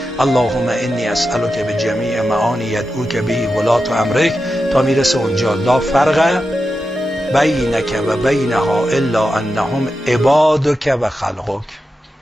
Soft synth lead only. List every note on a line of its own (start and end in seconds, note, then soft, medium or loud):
0.27 0.50 F5 loud
0.49 0.93 C5 medium
0.92 1.15 D#5 loud
1.13 1.34 F5 loud
1.35 1.79 D#5 loud
1.78 3.07 C#5 medium
3.29 3.95 D#5 loud
3.94 4.06 F5 loud
4.04 4.38 D#5 loud
4.37 5.03 C#5 loud
5.02 5.23 C5 loud
5.23 5.89 A#4 loud
5.88 6.11 C#5 loud
6.10 6.33 D#5 loud
6.31 6.54 A#4 medium
6.53 6.97 C#5 loud
6.96 7.30 D#5 loud
7.28 7.62 C5 loud
7.61 7.84 A#4 medium
7.82 8.05 G#4 medium
8.04 8.27 F#4 medium
8.25 8.46 G#4 medium
8.47 9.29 A#4 medium
10.20 10.29 G#4 medium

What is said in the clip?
اللهم انی اسألک به جمیع معانی یدعو که بهی ولات و امرک. تا می‌رسه اونجا لا فرق بینک و بینها الا انهم عبادک و خلقک.